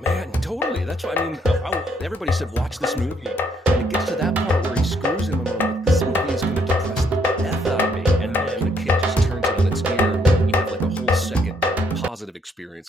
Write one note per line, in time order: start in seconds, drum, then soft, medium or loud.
0.06 bombo rim medium
0.06 cowbell soft
0.06 djembe bass medium
0.34 bombo low medium
0.34 djembe slap medium
0.62 bombo rim medium
0.62 cowbell soft
0.76 djembe slap medium
0.76 djembe bass medium
0.90 bombo rim soft
0.90 djembe tone medium
1.04 bombo rim soft
1.04 cowbell soft
1.16 bombo rim medium
1.16 djembe slap medium
1.45 bombo low medium
1.45 cowbell medium
1.45 djembe bass medium
1.73 bombo rim medium
1.73 djembe slap medium
1.87 cowbell soft
2.01 djembe tone medium
2.15 djembe slap medium
2.28 bombo rim medium
2.28 djembe slap soft
2.28 djembe bass medium
2.43 bombo rim soft
2.56 bombo low medium
2.56 djembe slap medium
2.71 bombo rim soft
2.83 bombo rim medium
2.83 cowbell soft
2.83 djembe slap soft
2.98 djembe slap medium
2.98 djembe bass medium
3.11 djembe slap soft
3.11 djembe tone medium
3.26 bombo rim soft
3.26 cowbell soft
3.38 bombo rim medium
3.38 djembe slap medium
3.54 bombo rim soft
3.66 bombo low medium
3.66 cowbell medium
3.66 djembe slap soft
3.66 djembe slap medium
3.66 djembe bass medium
3.66 low conga medium
3.66 shekere soft
3.80 high conga medium
3.94 bombo rim medium
3.94 djembe slap medium
4.08 cowbell soft
4.08 shekere soft
4.21 high conga medium
4.21 djembe tone medium
4.21 low conga medium
4.36 djembe slap loud
4.36 djembe slap medium
4.49 bombo rim medium
4.49 cowbell soft
4.49 high conga soft
4.49 djembe bass medium
4.49 shekere soft
4.63 djembe slap medium
4.63 high conga medium
4.63 shekere soft
4.76 bombo low medium
4.76 djembe slap medium
4.76 high conga soft
4.76 low conga medium
4.76 shekere medium
4.91 djembe tone medium
5.04 bombo rim medium
5.04 cowbell medium
5.04 shekere soft
5.18 djembe slap medium
5.18 high conga medium
5.18 djembe bass medium
5.18 shekere soft
5.32 bombo rim soft
5.32 high conga soft
5.32 djembe tone medium
5.32 low conga medium
5.46 bombo rim soft
5.46 cowbell soft
5.46 shekere soft
5.59 bombo rim medium
5.59 djembe slap medium
5.59 high conga medium
5.87 bombo low medium
5.87 cowbell medium
5.87 djembe slap soft
5.87 low conga medium
5.87 djembe bass medium
5.87 shekere medium
6.01 djembe tone loud
6.01 high conga medium
6.15 bombo rim medium
6.15 djembe slap medium
6.28 cowbell soft
6.28 djembe tone medium
6.28 shekere soft
6.42 djembe slap medium
6.42 djembe tone medium
6.42 high conga medium
6.42 low conga medium
6.56 bombo rim soft
6.56 djembe slap medium
6.56 djembe tone loud
6.69 bombo rim medium
6.69 cowbell soft
6.69 djembe slap medium
6.69 djembe bass medium
6.69 shekere soft
6.84 high conga soft
6.84 djembe tone medium
6.84 shekere soft
6.96 bombo low medium
6.96 djembe slap medium
6.96 high conga soft
6.96 low conga medium
6.96 shekere medium
7.12 djembe tone loud
7.24 bombo rim medium
7.24 cowbell soft
7.24 djembe slap medium
7.24 shekere soft
7.38 high conga medium
7.38 djembe tone medium
7.38 djembe bass medium
7.38 shekere soft
7.51 bombo rim soft
7.51 djembe slap medium
7.51 high conga soft
7.51 djembe tone medium
7.51 low conga medium
7.65 bombo rim soft
7.65 cowbell soft
7.65 djembe tone loud
7.65 shekere soft
7.78 bombo rim loud
7.78 djembe slap medium
7.78 high conga medium
7.93 djembe tone medium
8.05 bombo low medium
8.05 cowbell medium
8.05 djembe slap soft
8.05 djembe slap medium
8.05 low conga medium
8.05 djembe bass medium
8.05 shekere medium
8.20 bombo rim soft
8.20 high conga medium
8.35 bombo rim medium
8.35 djembe slap medium
8.48 cowbell soft
8.48 shekere soft
8.61 high conga medium
8.61 djembe tone medium
8.61 low conga medium
8.77 bombo rim soft
8.77 djembe slap medium
8.88 bombo rim loud
8.88 cowbell soft
8.88 high conga soft
8.88 djembe bass medium
8.88 shekere soft
9.03 djembe slap loud
9.03 high conga soft
9.03 shekere soft
9.17 bombo low medium
9.17 djembe slap medium
9.17 high conga soft
9.17 low conga medium
9.17 djembe bass medium
9.17 shekere soft
9.31 djembe tone medium
9.43 bombo rim loud
9.43 cowbell soft
9.43 djembe slap medium
9.43 shekere soft
9.57 djembe slap medium
9.57 high conga medium
9.57 djembe bass medium
9.57 shekere soft
9.71 bombo rim soft
9.71 high conga soft
9.71 djembe tone medium
9.71 low conga medium
9.85 bombo rim soft
9.85 cowbell soft
9.85 djembe slap loud
9.85 shekere soft
9.99 bombo rim loud
9.99 djembe slap medium
9.99 high conga medium
9.99 djembe bass medium
10.14 djembe tone medium
10.25 bombo rim soft
10.25 bombo low medium
10.25 cowbell medium
10.25 djembe slap medium
10.25 high conga soft
10.25 djembe bass medium
10.25 low conga medium
10.25 shekere medium
10.40 high conga medium
10.40 djembe bass medium
10.54 bombo rim loud
10.54 djembe slap medium
10.54 djembe tone medium
10.54 shekere soft
10.67 cowbell soft
10.67 djembe slap soft
10.67 shekere soft
10.80 djembe slap soft
10.80 high conga medium
10.80 djembe tone medium
10.80 low conga medium
10.95 djembe slap medium
10.95 shekere soft
11.08 bombo rim loud
11.08 cowbell soft
11.08 djembe bass medium
11.08 shekere soft
11.22 high conga medium
11.35 bombo low medium
11.35 djembe slap medium
11.35 low conga medium
11.35 shekere medium
11.50 bombo rim soft
11.50 high conga soft
11.62 bombo rim loud
11.62 cowbell soft
11.62 djembe slap medium
11.62 high conga soft
11.62 shekere soft
11.77 djembe slap medium
11.77 high conga medium
11.77 djembe bass medium
11.91 djembe tone medium
11.91 low conga medium
12.04 cowbell soft
12.04 djembe slap medium